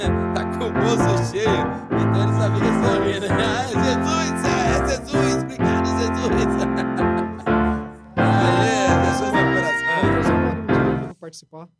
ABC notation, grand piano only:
X:1
M:4/4
L:1/8
Q:1/4=130
K:F
V:1 name="Grand piano" clef=bass
[F,,C,F,A,F]3 [C,,C,F,A,F] [B,,,B,,D,F,B,F] z [F,,,F,,D,F,B,F] z | [A,,,A,,C,F,A,F]3 [A,,,A,,C,F,A,F] [G,,,G,,C,E,G,E] z [G,,,G,,C,E,G,E] z | [F,,C,F,A,F]3 [C,,C,F,A,F] [C,,C,G,B,F] z [C,,C,G,B,E] z | [F,,C,F,A,F]3 [C,,C,F,A,F]3 [F,,C,F,A,F] z |
[K:Dm] [D,,D,F,A,F] z2 [A,,,A,,D,F,A,F] [B,,,B,,D,F,B,F] z [F,,,F,,D,F,B,F] z | [C,,C,G,B,E] z2 [G,,,G,,C,G,B,E] [F,,_E,F,A,CF] z [C,,C,E,A,CF] z |]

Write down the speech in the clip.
Tá com o bolso cheio, então ele só fica sorrindo. Ah, é Jesus, é, é Jesus, obrigado, Jesus. Aê, Jesus Samuel, no coração. Ah. Vamos trazer a Mauri um dia aqui para participar.